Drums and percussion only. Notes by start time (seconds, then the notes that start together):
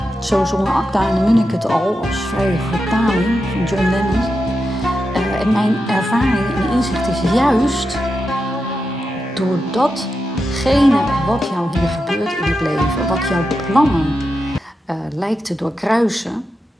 0.31 closed hi-hat
0.66 closed hi-hat
0.99 high tom
1.34 mid tom
1.51 mid tom
1.69 snare
2.04 kick, closed hi-hat
2.39 closed hi-hat
2.73 closed hi-hat
3.08 snare, closed hi-hat
3.43 closed hi-hat
3.77 closed hi-hat
4.12 kick, closed hi-hat
4.47 closed hi-hat
4.81 closed hi-hat
5.16 snare, closed hi-hat
5.51 closed hi-hat
5.86 closed hi-hat
6.21 kick, closed hi-hat
6.56 closed hi-hat
6.90 closed hi-hat
7.24 snare, closed hi-hat
7.59 closed hi-hat
7.94 closed hi-hat
10.37 kick, crash
10.72 kick, ride
11.07 ride
11.42 snare, ride
11.76 kick, ride
12.12 ride
12.46 kick, ride
12.81 kick, ride
13.16 ride
13.51 snare, ride
13.85 kick, ride
14.20 ride